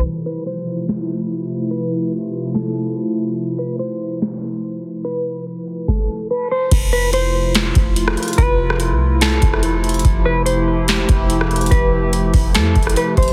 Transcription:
0.05 C3 F3 A3 E4 F4
0.26 B4
0.47 C5
0.89 snare
1.71 B4
2.54 A4, snare
3.59 B4
3.79 C5
4.22 snare
5.05 B4
5.67 open hi-hat
5.88 A4, kick, snare
6.31 B4
6.51 C5
6.71 F1 C3 F3 A3 E4 F4, kick, closed hi-hat, crash
6.93 B4
7.13 C5, closed hi-hat
7.55 snare, closed hi-hat
7.75 F1, kick, closed hi-hat
7.96 closed hi-hat
8.08 cross-stick
8.17 closed hi-hat
8.23 closed hi-hat
8.28 closed hi-hat
8.33 closed hi-hat
8.38 F1 B4, kick, closed hi-hat
8.70 cross-stick
8.80 closed hi-hat
8.90 C2
9.21 A4, snare, closed hi-hat
9.42 F1, kick, closed hi-hat
9.54 cross-stick
9.63 closed hi-hat
9.84 closed hi-hat
9.89 closed hi-hat
9.94 closed hi-hat
9.99 closed hi-hat
10.05 F1 G4, kick, closed hi-hat
10.25 B4
10.46 C5, closed hi-hat
10.88 snare, closed hi-hat
11.09 F1, kick, closed hi-hat
11.30 closed hi-hat
11.41 cross-stick
11.51 closed hi-hat
11.56 closed hi-hat
11.61 closed hi-hat
11.66 closed hi-hat
11.71 F1 B4, kick, closed hi-hat
12.13 closed hi-hat
12.34 F1, kick, open hi-hat
12.55 F2 A4, snare, closed hi-hat
12.76 F1, kick, closed hi-hat
12.83 closed hi-hat
12.87 cross-stick, closed hi-hat
12.96 B4, closed hi-hat
13.17 F1 C5, kick, closed hi-hat
13.23 closed hi-hat
13.28 closed hi-hat

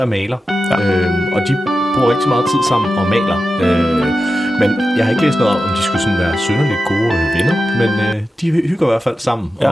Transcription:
0.49 G3 F#5
0.89 F#4
1.67 D4 D5
2.06 F#4
2.47 C5
2.84 G3 D5
3.61 B3 E5
4.00 D4 F#5
4.77 B3 G5
5.16 G3 E5
5.55 C5
5.94 E4 G5
6.33 G4 B5
6.71 C5
7.09 E4 A5
7.49 G3 G5
7.87 C5

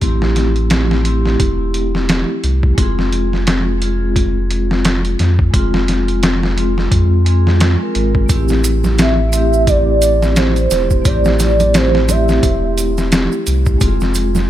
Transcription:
Already playing: C4 E4 G4
0.00 A1 A3 C4, kick, closed hi-hat
0.05 E4 G4
0.22 snare
0.36 snare, closed hi-hat
0.56 closed hi-hat
0.70 snare, closed hi-hat
0.91 snare
1.02 A3 C4, closed hi-hat
1.07 E4 G4
1.26 snare
1.40 E1, kick, closed hi-hat
1.74 closed hi-hat
1.95 snare
2.09 snare, closed hi-hat
2.44 C2, closed hi-hat
2.63 kick
2.75 F1 G#3 C4, kick, closed hi-hat
2.80 F4 G#4
2.99 snare
3.12 closed hi-hat
3.33 snare
3.47 snare, closed hi-hat
3.78 G#3 C4, closed hi-hat
3.83 F4 G#4
4.16 kick, closed hi-hat
4.51 closed hi-hat
4.71 snare
4.85 snare, closed hi-hat
5.05 closed hi-hat
5.19 F2, snare, closed hi-hat
5.39 kick
5.51 F1 G#3 C4, kick, closed hi-hat
5.56 F4 G#4
5.74 snare
5.88 snare, closed hi-hat
6.08 closed hi-hat
6.23 snare, closed hi-hat
6.43 snare
6.56 G#3 C4 F4 G#4, closed hi-hat
6.78 snare
6.92 F2, kick, closed hi-hat
7.25 G#3 C4 F4 G#4, closed hi-hat
7.47 snare
7.60 snare, closed hi-hat
7.79 G#3 C4 F4
7.83 A#4
7.95 G#1, closed hi-hat
8.15 kick
8.26 A1 A3 C4, kick, closed hi-hat, shaker
8.32 E4 G4
8.48 snare, shaker
8.64 closed hi-hat, shaker
8.84 snare, low conga, shaker
8.98 E5, snare, closed hi-hat, shaker
9.29 A3 C4, closed hi-hat, shaker
9.35 E4 G4
9.53 shaker
9.67 D5, kick, closed hi-hat, shaker
10.02 closed hi-hat, shaker
10.23 snare, shaker
10.36 C5, snare, closed hi-hat, shaker
10.56 closed hi-hat, shaker
10.71 E1, snare, closed hi-hat, shaker
10.90 kick, shaker
11.02 A1 A3 C4, kick, closed hi-hat, shaker
11.07 E4 G4 D5
11.25 snare, shaker
11.39 snare, closed hi-hat, shaker
11.60 closed hi-hat, low conga, shaker
11.74 C5, snare, closed hi-hat, shaker
11.95 snare
12.06 A3 C4, closed hi-hat, low conga, shaker
12.10 E4 G4 E5
12.28 snare, shaker
12.43 E1, kick, closed hi-hat, shaker
12.78 closed hi-hat, shaker
12.98 snare, shaker
13.12 snare, closed hi-hat, shaker
13.32 shaker
13.47 C2, closed hi-hat, shaker
13.66 kick, shaker
13.78 F1 G#3 C4, kick, closed hi-hat, shaker
13.83 F4 G#4
14.00 snare, shaker
14.14 closed hi-hat, shaker
14.35 snare, low conga, shaker

